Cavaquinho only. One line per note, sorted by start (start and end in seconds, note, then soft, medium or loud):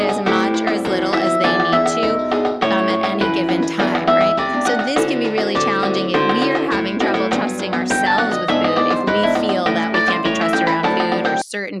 0.00 0.23 G#4 medium
0.27 1.11 G4 medium
1.13 1.42 E5 loud
1.44 1.72 D5 medium
1.73 2.57 E5 medium
2.62 3.17 C#5 medium
3.21 4.05 B4 medium
4.08 4.36 E5 loud
4.39 4.66 D5 medium
4.67 5.51 F#5 loud
5.55 6.10 D5 medium
6.14 6.98 C5 medium
7.91 8.05 G5 medium
8.06 8.18 A5 loud
8.18 8.33 F#5 medium
8.31 8.47 D#5 medium
8.49 8.63 E5 loud
8.64 8.78 D#5 medium
8.76 8.91 D5 medium
8.91 9.06 C5 medium
9.08 9.22 B4 medium
9.23 9.32 E4 medium
9.94 10.09 D5 loud
10.08 10.23 C5 medium
10.25 10.39 C#5 loud
10.41 10.53 E5 medium
10.53 10.66 G5 loud
10.67 10.82 B5 loud
10.85 11.25 A5 medium
11.26 11.41 G5 loud